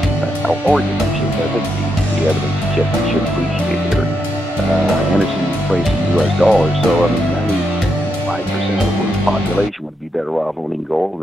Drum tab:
CC |------|x-----|------|------|
RD |xxxxxx|-xxxxx|xxxxxx|xxxxxx|
SD |---o--|---o--|---o--|---o--|
BD |o--o--|o-----|o-----|o-----|

CC |------|
RD |xxxxxx|
SD |---o--|
BD |o--o--|